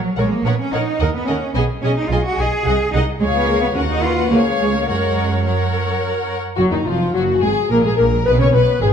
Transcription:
Already playing: F#3
0.15 A#1 G#3 A#4 C#5 F#5
0.32 A#3
0.44 A#1 B3 A#4 C#5 F#5
0.60 C#4
0.72 A#1 D#4 A#4 C#5 F#5
1.00 D#2 A#4 D#5 F#5
1.14 B3
1.27 D#2 C#4 A#4 D#5 F#5
1.54 B1 B3 G#4 D#5 G#5
1.82 B1 C#4 G#4 D#5 G#5
1.98 D#4
2.10 B1 F4 G#4 D#5 G#5
2.25 F#4
2.38 B1 G#4 D#5 G#5
2.65 C2 G#4 F#5
2.69 D#5
2.93 C2 D#4 G#4 D#5 F#5
3.20 C#2 G#3 G#4 C#5 F5
3.36 B3
3.47 A#3
3.62 B3
3.75 D#2 C#4 F#4 A#4 F#5
3.91 D#4
4.04 F4 B4
4.31 C#2 A#3 G#4 C#5 F5
4.60 G#3
4.75 A#3
4.87 F#2 G#3 A#4 C#5 F#5
5.45 F#3 A#4 C#5 F#5
6.57 F#1 F#2 F#3 F#4
6.71 D#2 D#3 D#4
6.85 F1 F2 F3 F4
7.14 F#1 F#2 F#3 F#4
7.41 G#1 G#2 G#3 G#4
7.69 A#1 A#2 A#3 A#4
7.84 G#2 G#3 G#4
7.96 A#1 A#2 A#3 A#4
8.25 B1 B2 B3 B4
8.39 C#3 C#4 C#5
8.53 B1 B2 B3 B4
8.81 G#1 G#2 G#3 G#4

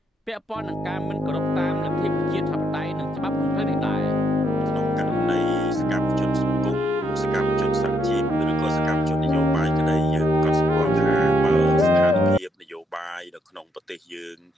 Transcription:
0.55 G#1 D#4 G#5
1.20 G#3 C4 D#4 G#5
1.89 C#4 F4
2.53 C4 D#4 G#5
3.16 G#1 A#3 C#4 D#4 G5
3.81 G#3 C4
4.44 G3 A#3 D#4 G5
5.10 A#1 C#4 F4
5.74 C2 C4 D#4 G#5
6.70 F4 G#4
7.02 C#2 A#3 D#4 G4 F5
7.98 C#4 F4
8.29 D#2 A#3 D#4 G5
9.25 A#3 C#4
9.56 A#3 D#4 G5
10.20 D#4 G4 G5
10.69 F4 G#4
10.84 A#1 C#4 G4 F5
11.18 C#2
11.48 D#2 C4 G5
11.81 F2 C5 D#5
12.13 G2 A#3 A#4 C#5 G5

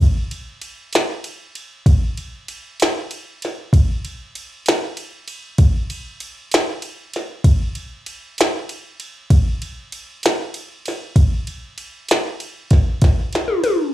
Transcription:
0.00 kick, ride
0.31 ride
0.61 ride
0.93 snare, ride
1.24 ride
1.55 ride
1.86 kick, ride
2.17 ride
2.48 ride
2.80 snare, ride
3.11 ride
3.42 snare, ride
3.73 kick, ride
4.05 ride
4.35 ride
4.66 snare, ride
4.97 ride
5.28 ride
5.58 kick, ride
5.90 ride
6.20 ride
6.51 snare, ride
6.82 ride
7.13 snare, ride
7.44 kick, ride
7.75 ride
8.06 ride
8.38 snare, ride
8.69 ride
9.00 ride
9.30 kick, ride
9.62 ride
9.92 ride
10.23 snare, ride
10.54 ride
10.86 snare, ride
11.16 kick, ride
11.47 ride
11.78 ride
12.09 snare, ride
12.40 ride
12.71 kick, snare, ride
13.02 kick, snare, ride
13.33 snare, ride
13.48 high tom
13.64 high tom, ride

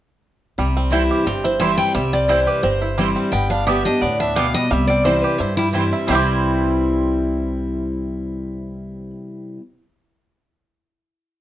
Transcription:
0.58 C2 C3 G3
0.77 C4
0.90 E3 G3 C4 E4 C5 G5
1.11 G4
1.26 G1 G2 C4 G4
1.44 E4 C5
1.60 E3 G3 C4 E4 C5 E5 G5
1.78 C4 G5
1.95 C2 C3 G3 E5
2.13 C4 D5
2.28 E3 G3 C4 E4 C5 G5
2.47 G4 B4
2.63 G1 G2 C4 C5
2.82 E4
2.98 E3 G3 C4 E4 C5 G5
3.16 C4
3.32 G1 G2 B3 G5
3.50 D4 F5
3.67 D3 G3 B3 G4 D5 E5 G5
3.85 B3 D4 G4 D#5
4.01 D2 A2 B3 D5
4.20 D4 E5
4.36 B2 B3 G4 D5 F5 G5
4.54 G3 D#5
4.71 C2 C3 G3 E5
4.87 C4 D5
5.04 E3 G3 C4 E4 C5 G5
5.23 G4 B4
5.38 G2 E4 C5
5.57 G3 E4
5.73 E3 G3 C4 E4 C5 G5
5.93 E4
6.07 C2 C3 E3 G3 C4 E4 C5 G5
6.13 E4 G4

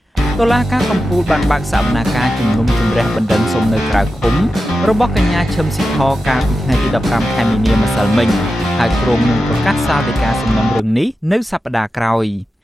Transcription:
0.17 G1 G2 D3, kick, open hi-hat
0.33 G1 G2 D3
0.49 G1 G2 D3, open hi-hat
0.80 D2 D3 A3, snare, clap, open hi-hat
0.97 G1 G2 D3
1.12 open hi-hat
1.28 G1 G2 D3
1.42 G1 G2 D3, kick, open hi-hat
1.74 C#2 C#3 G#3, kick, clap, open hi-hat
1.90 G1 G2 D3
2.05 G1 G2 D3, snare, clap, open hi-hat
2.22 C2 C3 G3 C4
2.36 open hi-hat
2.53 G1 G2 D3
2.68 A#1 A#2 F3 A#3, kick, open hi-hat
3.00 open hi-hat
3.14 muted overdriven electric guitar stroke, muted fingered electric bass stroke
3.30 F2 F3 C4 F4, snare, clap, open hi-hat
3.62 G1 G2 D3, open hi-hat
3.77 D2 D3 A3
3.93 G1 G2 D3, kick, open hi-hat
4.07 muted overdriven electric guitar stroke, muted fingered electric bass stroke
4.23 A#1 A#2 F3, kick, clap, open hi-hat
4.37 G1 G2 D3
4.54 muted overdriven electric guitar stroke, muted fingered electric bass stroke, snare, clap, open hi-hat
4.69 F2 F3 C4
4.85 G1 G2 D3, open hi-hat
5.02 G1 G2 D3
5.17 G1 G2 D3, kick, crash
5.33 G1 G2 D3
5.48 G1 G2 D3, open hi-hat
5.79 D2 D3 A3, snare, clap, open hi-hat
5.95 G1 G2 D3
6.10 open hi-hat
6.25 G1 G2 D3
6.41 G1 G2 D3, kick, open hi-hat
6.72 C#2 C#3 G#3, kick, clap, open hi-hat
6.89 G1 G2 D3
7.03 G1 G2 D3, snare, clap, open hi-hat
7.20 C2 C3 G3 C4
7.34 open hi-hat
7.52 G1 G2 D3
7.65 C2 C3 G3 C4, kick, open hi-hat
7.97 open hi-hat
8.15 F2 F3 C4
8.29 G1 G2 D3, snare, clap, open hi-hat
8.46 A#1 A#2 F3
8.59 F2 F3 C4 F4, open hi-hat
8.64 F3 C4 F4
8.91 C#2 C#3, kick, snare
8.95 G#3
9.08 D2 D3 A3
9.21 G1 G2 D3 G3, clap, high tom
9.37 high tom
9.53 D2 D3 A3 D4, clap, mid tom
9.84 C#2 C#3 G#3 C#4, floor tom
10.00 floor tom
10.16 C2 C3 E3 G3 C4, kick, crash
10.20 G4
10.47 C2 C3 E3 G3 C4 G4, kick

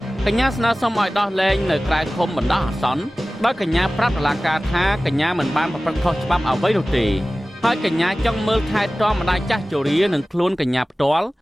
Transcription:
Already playing: C2 C3 G3 C5
0.18 C2 C3 G3 C4 D#4 G4 C5, kick
0.37 C2 C3 G3 D#4 G4 C5, kick, open hi-hat
0.74 D#4 G4 C5
0.93 D#4 G4 C5, snare, open hi-hat
1.30 D#4 G4 C5
1.49 C2 C3 G3 C4 D#4 G4 D5, kick, open hi-hat
1.84 D#2 D#3 A#3 D#4 G4 C5, kick
2.05 C2 C3 G3 D#4 G4 C5, snare, open hi-hat
2.41 C2 C3 G3 C4 D#4 G4 C5, kick
2.61 C2 C3 G3 D#4 G4, kick, open hi-hat
2.65 D#5
2.96 D#4 G4 C5
3.16 D#4 G4 C5, snare, open hi-hat
3.54 D#4 G4 C5
3.72 C2 C3 G3 C4 D#4 G4 C5, kick, open hi-hat
4.09 D#2 D#3 A#3 D#4 G4 D5, kick
4.29 C2 C3 G3 D#4 C5, snare, open hi-hat
4.33 G4
4.63 C2 C3 G3 C4 D#4 G4 C5, kick
4.84 C2 C3 G3 D#4 G4 C5, kick, open hi-hat
5.22 D#4 G4 D#5
5.40 D#2 D#3 A#3 D#4 A#4, snare, open hi-hat
5.44 D#5
5.79 D#4 A#4 C5
5.95 C2 C3 G3 C4 G4 C5 D#5, kick, open hi-hat
6.32 D#2 D#3 A#3 D#4 G4 C5 F5, kick
6.51 C2 C3 G3 G4 C5, snare, open hi-hat
6.55 D#5
6.87 C2 C3 G3 C4, kick
6.92 G4 C5 D#5
7.07 C2 C3 G3 G4 C5 D#5, kick, open hi-hat
7.44 G4 C5 D#5
7.63 D#2 D#3 A#3 D#4 A#4 D#5, snare, open hi-hat
8.00 D#4 A#4 D#5
8.18 C2 C3 G3 C4 G4 C5 D#5, kick, open hi-hat
8.54 D#2 D#3 A#3 D#4 G4 C5 D#5, kick
8.74 C2 C3 G3 G4 C5 D#5, snare, open hi-hat
9.10 C2 C3 G3 C4 G4 C5 D#5, kick
9.30 C2 C3 G3 G4 C5 D5, kick, open hi-hat
9.66 G4 C5 D#5
9.85 G4 C5 D#5, snare, open hi-hat
10.23 G4 C5 D#5

